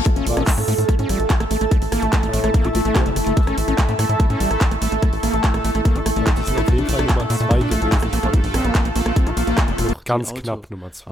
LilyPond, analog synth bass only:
\new Staff \with { instrumentName = "Analog synth bass" } { \clef bass \time 4/4 \tempo 4 = 145 r16 a,,16 a,,16 a,,16 r16 a,16 a,16 a,16 r16 a,16 a,,16 a,,16 r16 a,,16 a,,16 a,,16 | r16 a,,16 a,,16 a,,16 r16 a,,16 a,,16 a,,16 r16 a,,16 a,,16 a,,16 r16 g,,16 g,,16 g,,16 | r16 a,,16 a,,16 a,,16 r16 a,16 a,16 a,16 r16 a,16 a,,16 a,,16 r16 a,,16 a,,16 a,,16 | r16 a,,16 a,,16 a,,16 r16 a,,16 a,,16 a,,16 r16 a,,16 a,,16 a,,16 r16 a,,16 g,,16 a,,16 |
r16 bes,,16 bes,,16 bes,,16 r16 bes,16 bes,16 bes,16 r16 bes,16 bes,,16 bes,,16 r16 bes,,16 bes,,16 bes,,16 | r16 bes,,16 bes,,16 bes,,16 r16 bes,,16 bes,,16 bes,,16 r16 bes,,16 bes,,16 bes,,16 r16 f,,16 f,,16 f,,16 | }